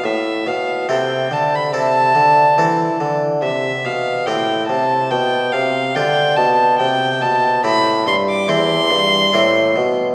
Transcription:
<<
  \new Staff \with { instrumentName = "Violin" } { \time 4/4 \key c \major \tempo 4 = 71 e''8 f''8 g''8 a''16 b''16 a''4.~ a''16 r16 | e''8 f''8 g''8 a''8 g''8 f''8 g''8 a''8 | g''8 a''8 b''8 c'''16 d'''16 c'''4.~ c'''16 r16 | }
  \new Staff \with { instrumentName = "Harpsichord" } { \time 4/4 \key c \major r4 <c' e' a'>4 <c' e' a'>4 <c' e' a'>4 | r4 <c' e' g'>4 r4 <d' f' g'>4 | r4 <c' e' g'>4 <c' e' g'>4 <c' e' g'>4 | }
  \new Staff \with { instrumentName = "Harpsichord" } { \clef bass \time 4/4 \key c \major a,8 b,8 c8 d8 c8 d8 e8 d8 | c8 b,8 a,8 c8 b,8 c8 d8 b,8 | c8 b,8 a,8 g,8 e,8 g,8 a,8 b,8 | }
  \new Staff \with { instrumentName = "Bassoon" } { \clef bass \time 4/4 \key c \major a,8 b,8 c8 d8 c8 d8 e8 d8 | c8 b,8 a,8 c8 b,8 c8 d8 b,8 | c8 b,8 a,8 g,8 e,8 g,8 a,8 b,8 | }
>>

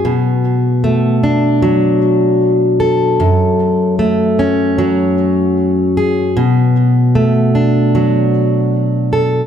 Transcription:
\new Staff \with { instrumentName = "Steel-string acoustic guitar" } { \time 4/4 \key b \dorian \tempo 4 = 76 b,4 a8 d'8 fis4. a'8 | fis,4 a8 cis'8 fis4. gis'8 | b,4 a8 d'8 fis4. a'8 | }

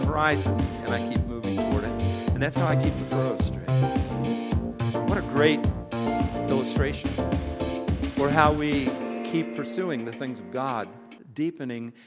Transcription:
<<
  \new Staff \with { instrumentName = "Grand piano" } { \time 4/4 \key g \dorian \tempo 4 = 107 r8. <bes f' g' a' d''>8. <bes f' g' a' d''>16 r4 <bes f' g' a' e''>16 r16 <bes f' g' a' d''>8. | r8. <c' e' g' bes' e''>8. <c' e' g' bes' e''>16 r4 <c' e' g' bes' g''>16 r16 <bes d' f' a' d''>8.~ | <bes d' f' a' d''>8. <bes d' f' a' d''>8. <bes d' f' a' d''>16 r4 <bes d' f' a' f''>16 r16 <bes d' f' a' d''>8. | r8. <c' e' f' a' d''>8. <c' e' f' a' d''>16 r2 <c' e' f' a' d''>16 |
<bes f' g' a' d''>1 | }
  \new Staff \with { instrumentName = "Analog synth bass" } { \clef bass \time 4/4 \key g \dorian g,,16 r16 g,16 g,16 g,,16 r16 g,16 r16 g,,16 r16 g,16 g,,16 g,,8 g,16 r16 | c,16 r16 c16 c16 c,16 r16 c16 r16 c,16 r16 c16 c,16 c,8 bes,16 r16 | bes,,16 r16 bes,16 bes,16 bes,,16 r16 bes,16 r16 bes,,16 r16 bes,16 bes,,16 bes,,8 bes,16 r16 | d,16 r16 d,,16 d,,16 d,16 r16 d,,16 r16 d,16 r16 d,,8 d,16 r16 d,,16 r16 |
r1 | }
  \new DrumStaff \with { instrumentName = "Drums" } \drummode { \time 4/4 <hh bd>8 hho16 hh16 <hh bd sn>16 hh16 hho16 hh16 <hh bd>8 hho8 <hh bd sn>16 hh16 hho8 | <hh bd>8 <hho sn>16 hh16 <hh bd sn>16 hh16 hho16 hh16 <hh bd>8 hho8 <hh bd sn>16 hh16 hho8 | <hh bd>8 hho16 hh16 <hh bd sn>16 hh16 hho16 hh16 <hh bd>8 hho8 <hh bd sn>16 hh16 hho8 | <hh bd>8 <hho sn>16 hh16 <hh bd sn>16 hh16 hho16 hh16 <hh bd sn>16 <hh sn>16 <hho sn>16 <hh sn>16 <hh bd sn>16 hh16 <hho sn>16 <hh sn>16 |
<cymc hh>8. hh16 hh8. hh16 hh16 hh8 hh16 hh16 hh8 hh16 | }
>>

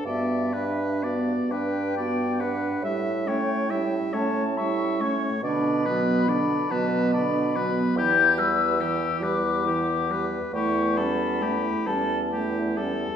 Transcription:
<<
  \new Staff \with { instrumentName = "Flute" } { \time 6/8 \key a \mixolydian \tempo 4. = 46 e''4 d''8 g''4 fis''8 | e''8 g''8 r8 a''8 cis'''4 | b''4. a''8 b''4 | g'''8 e'''4 d'''4 r8 |
cis'''8 b''4 a''8 r4 | }
  \new Staff \with { instrumentName = "Oboe" } { \time 6/8 \key a \mixolydian d''8 b'8 d''8 b'8 d''8 b'8 | e''8 cis''8 e''8 cis''8 e''8 cis''8 | d''8 b'8 d''8 b'8 d''8 b'8 | g'8 b'8 g'8 b'8 g'8 b'8 |
g'8 a'8 g'8 a'8 g'8 a'8 | }
  \new Staff \with { instrumentName = "Clarinet" } { \time 6/8 \key a \mixolydian fis'8 g'8 fis'8 g'8 fis'8 g'8 | e'8 cis'8 e'8 cis'8 e'8 cis'8 | d'8 b8 d'8 b8 d'8 b8 | e'8 g'8 e'8 g'8 e'8 g'8 |
e'8 cis'8 e'8 cis'8 e'8 cis'8 | }
  \new Staff \with { instrumentName = "French horn" } { \clef bass \time 6/8 \key a \mixolydian b8 d'8 b8 d'8 b8 d'8 | g8 a8 g8 a8 g8 a8 | d8 fis8 d8 fis8 d8 fis8 | e8 g8 e8 g8 e8 g8 |
a8 g8 a8 g8 a8 g8 | }
  \new Staff \with { instrumentName = "Bassoon" } { \clef bass \time 6/8 \key a \mixolydian g,4. g,4. | a,4. a,4. | b,4. b,4. | e,4. e,4. |
e,4. e,4. | }
>>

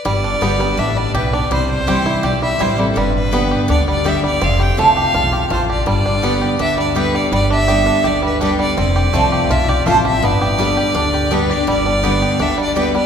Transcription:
<<
  \new Staff \with { instrumentName = "Fiddle" } { \time 4/4 \key g \mixolydian \tempo 4 = 165 d''2 e''8 d''8 b'8 d''8 | c''8 c''4. d''8 e''8 c''8 a'16. a'32 | b'8 b'4. d''8 d''8 e''8 d''8 | f''8 g''8 f''2 c''8 d''8 |
d''2 e''8 d''8 b'8 d''8 | d''8 e''4. d''8 b'8 b'8 d''8 | d''2 e''8 d''8 c''8 e''8 | d''2. b'8 d''8 |
d''2 e''8 d''8 b'8 d''8 | }
  \new Staff \with { instrumentName = "Mandolin" } { \time 4/4 \key g \mixolydian r4 <b g' d'' g''>16 r4. r16 <b g' d'' g''>16 r8. | r4 <c' e' c'' g''>16 r4. r16 <c' e' c'' g''>16 r8. | r4 <b g' d'' g''>16 r4. r16 <b g' d'' g''>16 r8. | r4 <a f' c'' a''>16 r4. r16 <a f' c'' a''>16 r8. |
r4 <b g' d'' g''>16 r4. r16 <b g' d'' g''>16 r8. | r4 <b g' d'' g''>16 r4. r16 <b g' d'' g''>16 r8. | r4 <a f' c'' a''>16 r4. r16 <a f' c'' a''>16 r8. | r4 <b g' d'' g''>16 r4. r16 <b g' d'' g''>16 r8. |
r4 <b g' d'' g''>16 r4. r16 <b g' d'' g''>16 r8. | }
  \new Staff \with { instrumentName = "Five-string banjo" } { \time 4/4 \key g \mixolydian g8 d'8 b8 g8 d'8 g8 g'8 d'8 | g4 g'8 e'8 g'8 g8 e'8 g8 | g4 b8 g'8 d'8 g8 g'8 g8 | c'8 g'8 a8 g'8 f'8 g'8 f'8 g'8 |
g8 d'8 b8 g'8 d'8 g8 g'8 g8 | g8 d'8 g'8 d'8 g'8 g8 d'8 g8 | c'8 g'8 a8 g'8 f'8 g'8 f'8 g'8 | b8 g'8 g8 g'8 d'8 g'8 d'8 g'8 |
g8 d'8 b8 g'8 d'8 g8 g'8 g8 | }
  \new Staff \with { instrumentName = "Resonator guitar played with a steel bar" } { \time 4/4 \key g \mixolydian r1 | r1 | r1 | r1 |
r1 | r1 | r1 | r2. b8 d'8 |
d'2 g'8 d'8 b8 d'8 | }
  \new Staff \with { instrumentName = "Steel-string acoustic guitar" } { \clef bass \time 4/4 \key g \mixolydian << { r4 <d g b g'>8 <b g'>8 r2 | r4 <e g c' e'>4 r4 <e g c' e'>8 <c' e'>8 | r4 <d g b g'>4 r4 <d g b g'>4 | r4 <f a c' f'>4 r2 |
r4 <d g b g'>8 <b g'>8 r4 <d g b g'>4 | r4 <d g b g'>4 r4 <d g b g'>4 | r4 <f a c' f'>4 r4 <f a c' f'>8 <c' f'>8 | r4 <d g b g'>4 r4 <d g b g'>8 <b g'>8 |
r4 <d g b g'>4 r4 <d g b g'>8 <b g'>8 | } \\ { g,2 a,4 b,4 | c2 g,2 | g,2 d2 | f,2 e,4 f,4 |
g,2 d2 | g,2 d2 | f,2 c2 | g,2 d2 |
g,2 d2 | } >> }
  \new Staff \with { instrumentName = "Upright bass" } { \clef bass \time 4/4 \key g \mixolydian g,,4 g,,4 a,,4 b,,4 | c,4 c,4 b,,4 a,,4 | g,,2 d,2 | f,,4 c,4 b,,4 a,,4 |
g,,2 d,2 | g,,2 d,2 | f,,4 c,4 b,,4 a,,4 | g,,2 d,2 |
g,,2 d,2 | }
>>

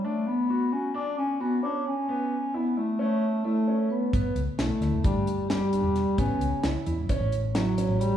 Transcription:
<<
  \new Staff \with { instrumentName = "Vibraphone" } { \time 9/8 \key a \mixolydian \tempo 4. = 88 r1 r8 | r2. a'4 b'8~ | b'8 r8 a'4 g'4 r4. | cis''4 r2 fis'4 g'8 | }
  \new Staff \with { instrumentName = "Grand piano" } { \time 9/8 \key a \mixolydian d'4 fis'8 fis'8 d'4 fis'8 cis'4 | b4 e'8 e'8 cis'4 e'8 cis'4 | b4 e'8 e'8 d'4 g'8 d'4 | b4 e'8 e'8 cis'4 e'8 cis'4 | }
  \new Staff \with { instrumentName = "Bass clarinet" } { \time 9/8 \key a \mixolydian a8 b4 cis'8 d'8 cis'8 b8 d'8 cis'8~ | cis'4 b8 a8 a4 a4 b8~ | b8 r8 a4 g4 g4. | cis'4 r2 fis4 g8 | }
  \new Staff \with { instrumentName = "Fingered electric bass" } { \clef bass \time 9/8 \key a \mixolydian r1 r8 | r1 r8 | g,,16 r16 cis,16 r16 b,,16 r16 d,16 e,,16 r16 g,,4. e,,8 r16 | a,,16 r16 cis,16 r16 cis,16 r16 e,16 fis,,16 r16 a,,4. a,,8 r16 | }
  \new DrumStaff \with { instrumentName = "Drums" } \drummode { \time 9/8 r4 r4 r4 r4. | r4 r4 r4 r4. | <hh bd>8 hh8 <hh sn>8 <hh sn>8 <hh bd>8 hh8 <hh sn>8 hh8 <hh sn>8 | <hh bd>8 hh8 <hh sn>8 hh8 <hh bd>8 hh8 <hh sn>8 <hh sn>8 hh8 | }
>>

